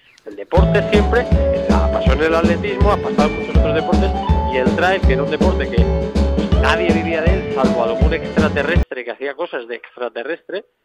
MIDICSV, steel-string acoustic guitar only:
0, 0, Header, 1, 2, 480
1, 0, Start_track
1, 0, Tempo, 372208
1, 735, Time_signature, 4, 2, 24, 8
1, 11387, End_track
2, 0, Start_track
2, 0, Title_t, "Steel-string acoustic guitar"
2, 0, Program_c, 0, 25
2, 725, Note_on_c, 0, 45, 79
2, 736, Note_on_c, 0, 52, 80
2, 737, Note_on_c, 0, 55, 76
2, 739, Note_on_c, 0, 61, 83
2, 744, Note_on_c, 0, 64, 86
2, 745, Note_on_c, 0, 69, 77
2, 1019, Note_off_c, 0, 69, 0
2, 1023, Note_off_c, 0, 45, 0
2, 1029, Note_off_c, 0, 52, 0
2, 1029, Note_off_c, 0, 55, 0
2, 1030, Note_off_c, 0, 61, 0
2, 1033, Note_off_c, 0, 64, 0
2, 1034, Note_on_c, 0, 69, 49
2, 1048, Note_on_c, 0, 64, 47
2, 1057, Note_on_c, 0, 61, 46
2, 1061, Note_on_c, 0, 55, 42
2, 1204, Note_off_c, 0, 55, 0
2, 1212, Note_off_c, 0, 61, 0
2, 1218, Note_off_c, 0, 69, 0
2, 1219, Note_off_c, 0, 64, 0
2, 1219, Note_on_c, 0, 55, 69
2, 1228, Note_on_c, 0, 61, 67
2, 1235, Note_on_c, 0, 64, 71
2, 1242, Note_on_c, 0, 69, 71
2, 1495, Note_off_c, 0, 69, 0
2, 1503, Note_off_c, 0, 64, 0
2, 1510, Note_off_c, 0, 55, 0
2, 1511, Note_on_c, 0, 69, 62
2, 1515, Note_off_c, 0, 61, 0
2, 1518, Note_on_c, 0, 64, 54
2, 1528, Note_on_c, 0, 61, 57
2, 1529, Note_on_c, 0, 55, 57
2, 1691, Note_off_c, 0, 55, 0
2, 1696, Note_off_c, 0, 61, 0
2, 1697, Note_off_c, 0, 69, 0
2, 1700, Note_on_c, 0, 45, 81
2, 1701, Note_off_c, 0, 64, 0
2, 1702, Note_on_c, 0, 52, 83
2, 1706, Note_on_c, 0, 55, 80
2, 1712, Note_on_c, 0, 61, 85
2, 1713, Note_on_c, 0, 64, 82
2, 1715, Note_on_c, 0, 69, 80
2, 1973, Note_off_c, 0, 69, 0
2, 1979, Note_off_c, 0, 64, 0
2, 1988, Note_on_c, 0, 69, 58
2, 1989, Note_off_c, 0, 61, 0
2, 1991, Note_off_c, 0, 45, 0
2, 1992, Note_off_c, 0, 52, 0
2, 1994, Note_off_c, 0, 55, 0
2, 1995, Note_on_c, 0, 64, 55
2, 2005, Note_on_c, 0, 61, 52
2, 2010, Note_on_c, 0, 55, 47
2, 2161, Note_off_c, 0, 55, 0
2, 2173, Note_off_c, 0, 61, 0
2, 2176, Note_off_c, 0, 69, 0
2, 2176, Note_on_c, 0, 55, 73
2, 2179, Note_off_c, 0, 64, 0
2, 2189, Note_on_c, 0, 61, 61
2, 2194, Note_on_c, 0, 64, 69
2, 2203, Note_on_c, 0, 69, 82
2, 2455, Note_off_c, 0, 69, 0
2, 2466, Note_off_c, 0, 64, 0
2, 2469, Note_off_c, 0, 55, 0
2, 2470, Note_on_c, 0, 69, 51
2, 2475, Note_off_c, 0, 61, 0
2, 2482, Note_on_c, 0, 64, 51
2, 2490, Note_on_c, 0, 61, 49
2, 2498, Note_on_c, 0, 55, 48
2, 2655, Note_off_c, 0, 55, 0
2, 2656, Note_off_c, 0, 61, 0
2, 2656, Note_on_c, 0, 50, 75
2, 2657, Note_off_c, 0, 69, 0
2, 2660, Note_on_c, 0, 57, 82
2, 2661, Note_on_c, 0, 60, 79
2, 2663, Note_off_c, 0, 64, 0
2, 2669, Note_on_c, 0, 66, 79
2, 2673, Note_on_c, 0, 69, 84
2, 2927, Note_off_c, 0, 69, 0
2, 2943, Note_on_c, 0, 69, 50
2, 2944, Note_off_c, 0, 66, 0
2, 2949, Note_off_c, 0, 50, 0
2, 2951, Note_off_c, 0, 57, 0
2, 2952, Note_off_c, 0, 60, 0
2, 2960, Note_on_c, 0, 66, 47
2, 2970, Note_on_c, 0, 60, 40
2, 3125, Note_off_c, 0, 60, 0
2, 3128, Note_on_c, 0, 57, 65
2, 3133, Note_off_c, 0, 69, 0
2, 3134, Note_off_c, 0, 66, 0
2, 3141, Note_on_c, 0, 60, 69
2, 3149, Note_on_c, 0, 66, 73
2, 3151, Note_on_c, 0, 69, 70
2, 3411, Note_off_c, 0, 69, 0
2, 3424, Note_off_c, 0, 66, 0
2, 3425, Note_off_c, 0, 57, 0
2, 3426, Note_on_c, 0, 69, 65
2, 3432, Note_off_c, 0, 60, 0
2, 3439, Note_on_c, 0, 66, 58
2, 3456, Note_on_c, 0, 60, 49
2, 3610, Note_off_c, 0, 60, 0
2, 3613, Note_off_c, 0, 66, 0
2, 3615, Note_off_c, 0, 69, 0
2, 3615, Note_on_c, 0, 50, 69
2, 3617, Note_on_c, 0, 57, 85
2, 3626, Note_on_c, 0, 60, 75
2, 3629, Note_on_c, 0, 66, 86
2, 3639, Note_on_c, 0, 69, 88
2, 3880, Note_off_c, 0, 69, 0
2, 3890, Note_off_c, 0, 66, 0
2, 3895, Note_on_c, 0, 69, 57
2, 3899, Note_off_c, 0, 60, 0
2, 3906, Note_on_c, 0, 66, 53
2, 3909, Note_off_c, 0, 50, 0
2, 3910, Note_off_c, 0, 57, 0
2, 3914, Note_on_c, 0, 60, 53
2, 4082, Note_off_c, 0, 60, 0
2, 4084, Note_on_c, 0, 57, 70
2, 4086, Note_off_c, 0, 66, 0
2, 4089, Note_off_c, 0, 69, 0
2, 4098, Note_on_c, 0, 60, 70
2, 4102, Note_on_c, 0, 66, 69
2, 4113, Note_on_c, 0, 69, 74
2, 4362, Note_off_c, 0, 69, 0
2, 4371, Note_off_c, 0, 66, 0
2, 4378, Note_on_c, 0, 69, 56
2, 4383, Note_off_c, 0, 57, 0
2, 4383, Note_off_c, 0, 60, 0
2, 4387, Note_on_c, 0, 66, 50
2, 4398, Note_on_c, 0, 60, 45
2, 4565, Note_on_c, 0, 45, 77
2, 4567, Note_off_c, 0, 69, 0
2, 4568, Note_off_c, 0, 60, 0
2, 4570, Note_on_c, 0, 52, 90
2, 4573, Note_on_c, 0, 61, 80
2, 4575, Note_off_c, 0, 66, 0
2, 4576, Note_on_c, 0, 55, 88
2, 4581, Note_on_c, 0, 67, 82
2, 4583, Note_on_c, 0, 69, 92
2, 4839, Note_off_c, 0, 69, 0
2, 4851, Note_off_c, 0, 67, 0
2, 4854, Note_on_c, 0, 69, 50
2, 4858, Note_off_c, 0, 61, 0
2, 4864, Note_off_c, 0, 45, 0
2, 4866, Note_off_c, 0, 52, 0
2, 4866, Note_on_c, 0, 67, 52
2, 4869, Note_off_c, 0, 55, 0
2, 4874, Note_on_c, 0, 61, 46
2, 4884, Note_on_c, 0, 55, 41
2, 5033, Note_off_c, 0, 55, 0
2, 5042, Note_off_c, 0, 61, 0
2, 5044, Note_off_c, 0, 67, 0
2, 5049, Note_off_c, 0, 69, 0
2, 5049, Note_on_c, 0, 55, 60
2, 5057, Note_on_c, 0, 61, 68
2, 5060, Note_on_c, 0, 67, 70
2, 5070, Note_on_c, 0, 69, 64
2, 5325, Note_off_c, 0, 69, 0
2, 5336, Note_off_c, 0, 67, 0
2, 5340, Note_off_c, 0, 61, 0
2, 5340, Note_on_c, 0, 69, 58
2, 5346, Note_off_c, 0, 55, 0
2, 5352, Note_on_c, 0, 67, 67
2, 5356, Note_on_c, 0, 61, 53
2, 5365, Note_on_c, 0, 55, 49
2, 5521, Note_off_c, 0, 55, 0
2, 5526, Note_off_c, 0, 61, 0
2, 5528, Note_off_c, 0, 69, 0
2, 5530, Note_off_c, 0, 67, 0
2, 5532, Note_on_c, 0, 45, 84
2, 5534, Note_on_c, 0, 52, 74
2, 5537, Note_on_c, 0, 55, 71
2, 5542, Note_on_c, 0, 61, 77
2, 5543, Note_on_c, 0, 69, 88
2, 5546, Note_on_c, 0, 67, 87
2, 5799, Note_off_c, 0, 69, 0
2, 5809, Note_off_c, 0, 67, 0
2, 5815, Note_on_c, 0, 69, 57
2, 5817, Note_off_c, 0, 61, 0
2, 5821, Note_off_c, 0, 55, 0
2, 5825, Note_on_c, 0, 67, 60
2, 5828, Note_off_c, 0, 45, 0
2, 5828, Note_off_c, 0, 52, 0
2, 5832, Note_on_c, 0, 61, 51
2, 5836, Note_on_c, 0, 55, 51
2, 5986, Note_off_c, 0, 55, 0
2, 5996, Note_off_c, 0, 61, 0
2, 6001, Note_off_c, 0, 67, 0
2, 6001, Note_on_c, 0, 55, 79
2, 6006, Note_off_c, 0, 69, 0
2, 6011, Note_on_c, 0, 61, 67
2, 6017, Note_on_c, 0, 67, 73
2, 6022, Note_on_c, 0, 69, 78
2, 6272, Note_off_c, 0, 69, 0
2, 6287, Note_on_c, 0, 69, 61
2, 6289, Note_off_c, 0, 67, 0
2, 6292, Note_off_c, 0, 61, 0
2, 6299, Note_off_c, 0, 55, 0
2, 6304, Note_on_c, 0, 67, 63
2, 6308, Note_on_c, 0, 61, 54
2, 6315, Note_on_c, 0, 55, 50
2, 6470, Note_off_c, 0, 55, 0
2, 6470, Note_off_c, 0, 61, 0
2, 6473, Note_off_c, 0, 67, 0
2, 6473, Note_on_c, 0, 45, 92
2, 6478, Note_on_c, 0, 52, 89
2, 6479, Note_off_c, 0, 69, 0
2, 6485, Note_on_c, 0, 55, 90
2, 6486, Note_on_c, 0, 61, 94
2, 6489, Note_on_c, 0, 67, 92
2, 6494, Note_on_c, 0, 69, 93
2, 6762, Note_off_c, 0, 69, 0
2, 6774, Note_off_c, 0, 67, 0
2, 6778, Note_off_c, 0, 45, 0
2, 6778, Note_on_c, 0, 69, 65
2, 6781, Note_off_c, 0, 52, 0
2, 6784, Note_off_c, 0, 55, 0
2, 6784, Note_off_c, 0, 61, 0
2, 6789, Note_on_c, 0, 67, 49
2, 6797, Note_on_c, 0, 61, 53
2, 6805, Note_on_c, 0, 55, 44
2, 6944, Note_off_c, 0, 55, 0
2, 6954, Note_off_c, 0, 61, 0
2, 6959, Note_on_c, 0, 55, 72
2, 6960, Note_off_c, 0, 67, 0
2, 6968, Note_off_c, 0, 69, 0
2, 6970, Note_on_c, 0, 61, 67
2, 6975, Note_on_c, 0, 67, 79
2, 6983, Note_on_c, 0, 69, 86
2, 7237, Note_off_c, 0, 69, 0
2, 7251, Note_off_c, 0, 67, 0
2, 7252, Note_on_c, 0, 69, 65
2, 7260, Note_off_c, 0, 61, 0
2, 7261, Note_off_c, 0, 55, 0
2, 7266, Note_on_c, 0, 67, 62
2, 7276, Note_on_c, 0, 61, 61
2, 7278, Note_on_c, 0, 55, 59
2, 7432, Note_off_c, 0, 55, 0
2, 7439, Note_off_c, 0, 67, 0
2, 7440, Note_off_c, 0, 69, 0
2, 7441, Note_off_c, 0, 61, 0
2, 7442, Note_on_c, 0, 45, 91
2, 7445, Note_on_c, 0, 52, 77
2, 7448, Note_on_c, 0, 55, 84
2, 7455, Note_on_c, 0, 67, 101
2, 7455, Note_on_c, 0, 69, 94
2, 7456, Note_on_c, 0, 61, 83
2, 7729, Note_off_c, 0, 69, 0
2, 7735, Note_off_c, 0, 67, 0
2, 7743, Note_off_c, 0, 45, 0
2, 7745, Note_off_c, 0, 52, 0
2, 7745, Note_on_c, 0, 69, 63
2, 7746, Note_off_c, 0, 55, 0
2, 7750, Note_off_c, 0, 61, 0
2, 7750, Note_on_c, 0, 67, 62
2, 7765, Note_on_c, 0, 55, 51
2, 7765, Note_on_c, 0, 61, 54
2, 7916, Note_off_c, 0, 55, 0
2, 7923, Note_off_c, 0, 61, 0
2, 7928, Note_off_c, 0, 67, 0
2, 7931, Note_on_c, 0, 55, 81
2, 7935, Note_off_c, 0, 69, 0
2, 7938, Note_on_c, 0, 61, 78
2, 7943, Note_on_c, 0, 67, 82
2, 7949, Note_on_c, 0, 69, 75
2, 8203, Note_off_c, 0, 69, 0
2, 8212, Note_off_c, 0, 67, 0
2, 8217, Note_off_c, 0, 61, 0
2, 8218, Note_on_c, 0, 69, 65
2, 8228, Note_off_c, 0, 55, 0
2, 8228, Note_on_c, 0, 67, 58
2, 8232, Note_on_c, 0, 61, 58
2, 8241, Note_on_c, 0, 55, 47
2, 8412, Note_off_c, 0, 69, 0
2, 8414, Note_on_c, 0, 50, 79
2, 8415, Note_off_c, 0, 55, 0
2, 8417, Note_off_c, 0, 67, 0
2, 8418, Note_off_c, 0, 61, 0
2, 8420, Note_on_c, 0, 57, 88
2, 8423, Note_on_c, 0, 60, 76
2, 8430, Note_on_c, 0, 66, 80
2, 8437, Note_on_c, 0, 69, 84
2, 8696, Note_off_c, 0, 69, 0
2, 8708, Note_off_c, 0, 66, 0
2, 8709, Note_off_c, 0, 50, 0
2, 8711, Note_on_c, 0, 69, 51
2, 8712, Note_off_c, 0, 57, 0
2, 8714, Note_off_c, 0, 60, 0
2, 8723, Note_on_c, 0, 66, 52
2, 8732, Note_on_c, 0, 60, 45
2, 8891, Note_off_c, 0, 60, 0
2, 8898, Note_off_c, 0, 66, 0
2, 8898, Note_off_c, 0, 69, 0
2, 8899, Note_on_c, 0, 57, 71
2, 8907, Note_on_c, 0, 60, 69
2, 8913, Note_on_c, 0, 66, 65
2, 8921, Note_on_c, 0, 69, 66
2, 9174, Note_off_c, 0, 69, 0
2, 9189, Note_off_c, 0, 66, 0
2, 9189, Note_on_c, 0, 69, 58
2, 9192, Note_off_c, 0, 57, 0
2, 9196, Note_off_c, 0, 60, 0
2, 9205, Note_on_c, 0, 66, 53
2, 9213, Note_on_c, 0, 60, 49
2, 9365, Note_off_c, 0, 60, 0
2, 9373, Note_off_c, 0, 66, 0
2, 9377, Note_on_c, 0, 50, 72
2, 9378, Note_off_c, 0, 69, 0
2, 9380, Note_on_c, 0, 60, 85
2, 9382, Note_on_c, 0, 57, 70
2, 9389, Note_on_c, 0, 66, 86
2, 9392, Note_on_c, 0, 69, 77
2, 9664, Note_off_c, 0, 69, 0
2, 9671, Note_off_c, 0, 50, 0
2, 9672, Note_off_c, 0, 60, 0
2, 9673, Note_off_c, 0, 57, 0
2, 9677, Note_off_c, 0, 66, 0
2, 9680, Note_on_c, 0, 69, 61
2, 9694, Note_on_c, 0, 66, 50
2, 9705, Note_on_c, 0, 60, 51
2, 9852, Note_off_c, 0, 60, 0
2, 9859, Note_off_c, 0, 66, 0
2, 9861, Note_on_c, 0, 57, 60
2, 9863, Note_off_c, 0, 69, 0
2, 9867, Note_on_c, 0, 60, 67
2, 9874, Note_on_c, 0, 66, 69
2, 9884, Note_on_c, 0, 69, 77
2, 10133, Note_off_c, 0, 69, 0
2, 10144, Note_off_c, 0, 66, 0
2, 10148, Note_on_c, 0, 69, 55
2, 10153, Note_off_c, 0, 57, 0
2, 10156, Note_off_c, 0, 60, 0
2, 10160, Note_on_c, 0, 66, 52
2, 10176, Note_on_c, 0, 60, 41
2, 10331, Note_off_c, 0, 60, 0
2, 10331, Note_off_c, 0, 66, 0
2, 10333, Note_on_c, 0, 50, 73
2, 10337, Note_off_c, 0, 69, 0
2, 10339, Note_on_c, 0, 57, 75
2, 10347, Note_on_c, 0, 60, 87
2, 10347, Note_on_c, 0, 66, 79
2, 10353, Note_on_c, 0, 69, 83
2, 10616, Note_off_c, 0, 69, 0
2, 10629, Note_off_c, 0, 50, 0
2, 10631, Note_off_c, 0, 57, 0
2, 10632, Note_on_c, 0, 69, 58
2, 10635, Note_off_c, 0, 60, 0
2, 10635, Note_off_c, 0, 66, 0
2, 10652, Note_on_c, 0, 66, 45
2, 10663, Note_on_c, 0, 60, 43
2, 10805, Note_off_c, 0, 60, 0
2, 10809, Note_off_c, 0, 66, 0
2, 10810, Note_on_c, 0, 57, 67
2, 10818, Note_off_c, 0, 69, 0
2, 10820, Note_on_c, 0, 60, 65
2, 10824, Note_on_c, 0, 66, 72
2, 10838, Note_on_c, 0, 69, 73
2, 11090, Note_off_c, 0, 69, 0
2, 11105, Note_on_c, 0, 69, 60
2, 11106, Note_off_c, 0, 66, 0
2, 11107, Note_off_c, 0, 57, 0
2, 11112, Note_off_c, 0, 60, 0
2, 11122, Note_on_c, 0, 66, 55
2, 11129, Note_on_c, 0, 60, 50
2, 11285, Note_off_c, 0, 60, 0
2, 11289, Note_on_c, 0, 50, 75
2, 11290, Note_off_c, 0, 66, 0
2, 11295, Note_off_c, 0, 69, 0
2, 11295, Note_on_c, 0, 57, 82
2, 11300, Note_on_c, 0, 60, 87
2, 11306, Note_on_c, 0, 66, 79
2, 11309, Note_on_c, 0, 69, 77
2, 11387, Note_off_c, 0, 50, 0
2, 11387, Note_off_c, 0, 57, 0
2, 11387, Note_off_c, 0, 60, 0
2, 11387, Note_off_c, 0, 66, 0
2, 11387, Note_off_c, 0, 69, 0
2, 11387, End_track
0, 0, End_of_file